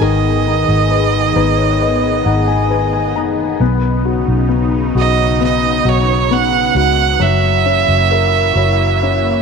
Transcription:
0.00 0.65 G#1 medium
0.00 3.57 D#3 medium
0.00 7.16 B3 medium
0.00 0.47 D#4 soft
0.00 3.57 G#4 medium
0.00 0.91 B4 soft
0.00 3.17 D#5 medium
0.47 1.35 D#4 soft
0.68 1.32 G#1 medium
0.91 1.35 B4 soft
1.36 2.22 G#1 medium
1.36 2.24 D#4 soft
1.36 1.57 B4 medium
1.58 1.79 C#5 soft
1.81 2.69 B4 soft
1.81 2.23 D#5 medium
2.25 3.16 G#1 medium
2.25 3.14 D#4 soft
2.25 2.47 F#5 soft
2.48 2.69 G#5 medium
2.71 3.58 B4 soft
2.71 2.92 G#5 medium
2.93 3.14 G#5 medium
3.16 3.58 F#1 medium
3.16 3.59 D#4 soft
3.16 3.57 A#5 medium
3.60 4.23 B1 medium
3.60 7.16 C#3 medium
3.60 4.47 B3 medium
3.60 7.17 D#4 medium
4.05 4.94 F#4 soft
4.28 4.91 B1 medium
4.49 5.39 B3 soft
4.95 5.81 B1 medium
4.95 5.84 F#4 soft
4.95 5.39 D#5 medium
5.41 6.29 B3 soft
5.41 5.91 D#5 medium
5.85 6.71 B1 medium
5.85 6.74 F#4 soft
5.89 6.34 C#5 medium
6.31 7.17 B3 soft
6.31 6.76 F#5 medium
6.75 7.17 C#2 medium
6.75 7.19 F#4 soft
6.75 7.23 F#5 medium
7.20 7.83 F#1 medium
7.20 9.41 F#3 medium
7.20 9.41 A#3 medium
7.20 9.41 E4 medium
7.20 9.41 F#4 medium
7.20 9.41 E5 medium
7.66 9.01 C#4 soft
7.88 8.52 F#1 medium
8.11 9.41 A#4 soft
8.55 9.41 F#1 medium
8.55 9.41 C#5 soft
9.03 9.41 C#4 soft

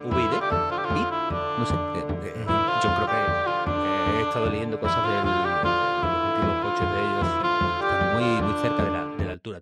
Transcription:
0.00 2.49 D3 medium
0.11 0.31 E3 medium
0.11 0.34 E4 medium
0.11 frame drum medium
0.32 0.41 F3 medium
0.32 0.41 F4 medium
0.41 0.50 G3 medium
0.41 0.50 G4 medium
0.50 0.70 A3 medium
0.50 0.69 A4 medium
0.50 frame drum medium
0.69 0.83 F3 medium
0.69 0.79 F4 medium
0.69 frame drum soft
0.78 0.86 G4 medium
0.84 1.31 F3 medium
0.84 1.10 F4 medium
0.90 frame drum medium
1.11 1.29 E4 medium
1.30 2.05 D3 medium
1.30 2.05 D4 medium
1.30 frame drum medium
1.70 frame drum medium
1.89 frame drum soft
2.09 frame drum medium
2.29 frame drum soft
2.48 7.21 D3 medium
2.48 2.68 E3 medium
2.48 2.69 E4 loud
2.48 2.66 E4 medium
2.48 frame drum medium
2.67 2.87 F3 medium
2.67 3.04 F4 loud
2.67 3.07 F4 loud
2.87 3.07 F3 medium
2.87 frame drum medium
3.06 3.47 G3 medium
3.06 3.25 G4 medium
3.06 3.48 G4 medium
3.06 frame drum soft
3.26 3.47 G4 medium
3.26 frame drum medium
3.46 3.67 F3 medium
3.46 3.66 F4 medium
3.46 3.66 F4 loud
3.65 4.45 D3 medium
3.65 4.64 D4 medium
3.65 4.61 D4 loud
3.65 frame drum medium
4.06 frame drum medium
4.25 frame drum soft
4.45 4.64 D3 medium
4.45 frame drum medium
4.84 5.05 E3 medium
4.84 5.02 E4 medium
4.84 5.06 E4 loud
4.84 frame drum medium
5.04 5.22 F3 medium
5.04 5.22 F4 medium
5.04 5.24 F4 medium
5.23 5.44 F3 medium
5.23 5.44 F4 medium
5.23 5.46 F4 medium
5.23 frame drum medium
5.43 5.63 G3 medium
5.43 5.63 G4 medium
5.43 5.64 G4 medium
5.43 frame drum soft
5.63 5.82 F3 medium
5.63 6.00 F4 medium
5.63 6.05 F4 loud
5.63 frame drum medium
5.84 6.04 F3 medium
6.03 6.41 E3 medium
6.03 6.64 E4 medium
6.03 frame drum medium
6.22 frame drum soft
6.42 6.62 E3 medium
6.42 frame drum medium
6.62 7.23 F3 medium
6.62 7.00 F4 medium
6.62 7.23 F4 medium
6.82 frame drum medium
7.00 7.22 F4 medium
7.21 9.34 D3 medium
7.21 7.41 E3 medium
7.21 7.41 E4 medium
7.21 frame drum medium
7.40 7.59 F3 medium
7.40 7.79 F4 medium
7.40 7.79 F4 loud
7.60 7.80 F3 medium
7.60 frame drum medium
7.79 7.98 G3 medium
7.79 8.20 G4 medium
7.79 8.18 G4 loud
7.79 frame drum soft
7.99 8.19 G3 medium
7.99 frame drum medium
8.18 8.40 F3 medium
8.18 8.39 F4 medium
8.18 8.38 F4 medium
8.37 9.07 D3 medium
8.37 8.89 D4 medium
8.37 frame drum medium
8.41 9.08 D4 medium
8.79 frame drum loud
8.90 8.99 D4 soft
8.99 frame drum soft
9.19 frame drum medium

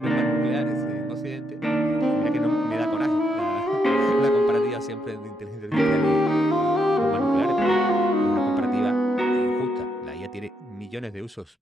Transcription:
0.00 3.81 C3 soft
0.00 1.61 D#3 soft
0.06 1.62 A#3 soft
0.06 1.63 D4 soft
1.62 3.84 D#3 soft
1.62 3.84 A#3 soft
1.62 3.85 D4 soft
2.01 2.26 C4 medium
2.25 2.48 D4 medium
2.47 2.73 D#4 medium
2.72 2.97 E4 medium
2.95 3.21 D#4 medium
3.20 3.41 E4 medium
3.40 3.69 F4 medium
3.67 3.92 G4 medium
3.84 5.73 A#3 soft
3.84 5.74 C#4 medium
3.84 5.74 G#4 soft
3.84 5.74 C5 medium
3.91 4.82 G#4 medium
5.72 7.61 D#3 medium
5.72 7.58 A#3 medium
5.76 7.61 C#4 medium
5.76 7.64 G4 medium
5.76 6.05 A#4 medium
6.03 6.28 G4 medium
6.27 6.53 D#4 medium
6.52 6.78 F4 medium
6.76 7.00 G4 loud
6.98 7.21 A#3 medium
7.20 7.44 C#4 medium
7.43 7.68 F4 medium
7.58 11.33 G#3 medium
7.58 9.17 B3 medium
7.65 9.18 F#4 medium
7.65 7.91 F#4 loud
7.65 9.19 A#4 medium
7.90 8.15 F4 medium
8.13 8.39 D#4 medium
8.38 8.62 C#4 medium
8.61 9.52 B3 medium
9.18 11.33 B3 soft
9.18 11.33 F#4 soft
9.18 11.33 A#4 soft

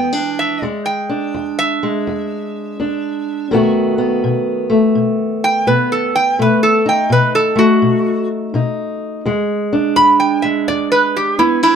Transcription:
0.00 0.57 E2 medium
0.00 0.59 E3 medium
0.00 0.59 G#3 medium
0.00 0.13 B3 medium
0.00 0.60 G#4 medium
0.00 0.37 G5 medium
0.13 0.62 D4 soft
0.39 0.62 E5 medium
0.62 1.29 E2 medium
0.62 1.81 G#3 medium
0.62 0.86 D5 medium
0.86 1.56 G5 medium
1.09 2.79 D4 medium
1.34 2.01 E2 medium
1.59 3.70 E5 loud
1.83 3.48 G#3 medium
2.07 2.74 E2 medium
2.80 3.46 E2 medium
2.80 3.48 D4 medium
3.51 4.18 B2 medium
3.51 6.35 D#3 medium
3.51 4.69 A3 medium
3.51 3.98 B3 medium
3.51 6.37 F#4 medium
3.98 5.67 B3 medium
4.24 4.90 B2 medium
4.70 6.35 A3 medium
4.95 5.61 B2 medium
5.44 5.66 G5 loud
5.67 6.33 B2 medium
5.67 6.85 B3 medium
5.67 5.90 B4 medium
5.92 6.14 A4 medium
6.15 6.38 G5 medium
6.39 7.05 B2 medium
6.39 7.54 A3 medium
6.39 6.63 B4 medium
6.63 6.86 A4 medium
6.86 8.54 D#4 medium
6.86 7.11 G5 medium
7.10 7.77 B2 medium
7.10 7.34 B4 medium
7.35 7.58 A4 medium
7.56 9.22 A3 medium
7.56 8.28 F#4 medium
7.82 8.48 B2 medium
8.54 9.20 B2 medium
8.54 9.23 D#4 medium
9.26 9.92 E2 medium
9.26 10.43 G#3 medium
9.73 11.38 D4 medium
9.96 10.63 E2 medium
9.96 10.20 B5 loud
10.20 10.43 G5 medium
10.42 11.75 G#3 medium
10.42 10.67 E5 medium
10.68 11.35 E2 medium
10.68 10.91 D5 medium
10.92 11.15 B4 loud
11.16 11.40 G4 medium
11.39 11.75 E2 medium
11.39 11.63 B3 medium
11.39 11.62 E4 medium
11.63 11.75 D4 medium
11.63 11.75 E4 loud

